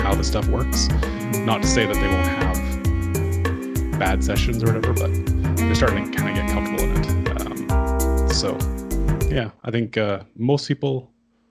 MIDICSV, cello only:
0, 0, Header, 1, 2, 480
1, 0, Start_track
1, 0, Tempo, 606061
1, 335, Time_signature, 4, 2, 24, 8
1, 7430, End_track
2, 0, Start_track
2, 0, Title_t, "Cello"
2, 0, Program_c, 0, 42
2, 0, Note_on_c, 0, 61, 107
2, 93, Note_off_c, 0, 61, 0
2, 576, Note_on_c, 0, 58, 77
2, 683, Note_off_c, 0, 58, 0
2, 811, Note_on_c, 0, 56, 86
2, 1290, Note_on_c, 0, 60, 105
2, 1302, Note_off_c, 0, 56, 0
2, 1525, Note_off_c, 0, 60, 0
2, 1530, Note_on_c, 0, 61, 103
2, 1981, Note_off_c, 0, 61, 0
2, 4418, Note_on_c, 0, 58, 98
2, 4640, Note_off_c, 0, 58, 0
2, 4656, Note_on_c, 0, 56, 86
2, 4764, Note_off_c, 0, 56, 0
2, 4898, Note_on_c, 0, 56, 88
2, 5585, Note_off_c, 0, 56, 0
2, 7430, End_track
0, 0, End_of_file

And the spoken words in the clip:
how the stuff works. Mhm. Not to say that they won't have bad sessions or whatever, but they're starting to kind of get comfortable in it. Um, so, yeah, I think uh, most people,